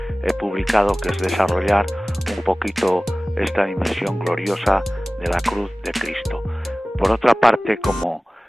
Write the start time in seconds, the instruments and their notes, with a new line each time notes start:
Already playing: grand piano A#4
0.09 808-style bass C2
0.29 808-style bass G#1, grand piano C5, closed hi-hat
0.50 grand piano A#4
0.59 808-style bass F1
0.69 snare, clap, closed hi-hat
0.89 808-style bass F1, grand piano G#4, closed hi-hat
0.94 closed hi-hat
0.99 closed hi-hat
1.04 closed hi-hat
1.09 808-style bass F2, grand piano G4, cross-stick, closed hi-hat
1.14 closed hi-hat
1.19 closed hi-hat
1.24 closed hi-hat
1.29 grand piano F4, open hi-hat
1.48 808-style bass D#2, grand piano C5, closed hi-hat
1.68 808-style bass D#2, closed hi-hat
1.78 grand piano A#4
1.87 grand piano C5, closed hi-hat
1.98 808-style bass A#2
2.08 808-style bass D#2, closed hi-hat
2.15 808-style bass D#2, closed hi-hat
2.21 closed hi-hat
2.27 grand piano A#4, snare, clap, closed hi-hat
2.68 closed hi-hat
2.77 snare, clap
2.87 808-style bass G2, grand piano C5, closed hi-hat
3.07 808-style bass D#2, grand piano A#4, closed hi-hat
3.27 808-style bass D#2
3.46 grand piano C5, closed hi-hat
3.67 grand piano A#4
3.77 808-style bass D#2
3.86 snare, clap, closed hi-hat
3.97 808-style bass D#3
4.07 808-style bass A#2, grand piano G#4, closed hi-hat
4.27 grand piano A#4, cross-stick, closed hi-hat
4.46 open hi-hat
4.66 808-style bass G#1, grand piano C5, closed hi-hat
4.86 808-style bass G#1, closed hi-hat
4.97 grand piano A#4
5.06 grand piano C5, closed hi-hat
5.26 808-style bass G#1, closed hi-hat
5.33 808-style bass G#1, closed hi-hat
5.39 closed hi-hat
5.45 grand piano A#4, snare, clap, closed hi-hat
5.86 closed hi-hat
5.95 snare, clap
6.05 grand piano C5, closed hi-hat
6.25 808-style bass G#1, grand piano A#4, closed hi-hat
6.45 808-style bass D#2
6.65 808-style bass C2, grand piano C5, closed hi-hat
6.85 grand piano A#4
6.95 808-style bass G#1
7.05 kick, snare
7.25 grand piano G#4
7.44 grand piano G4
7.64 grand piano F4
7.84 808-style bass G1, string section D2 A#2 G3, accordion G3 D4 A#4, grand piano C6, closed hi-hat, crash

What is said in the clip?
he publicado, que es desarrollar un poquito esta dimensión gloriosa de la cruz de Cristo. Por otra parte, como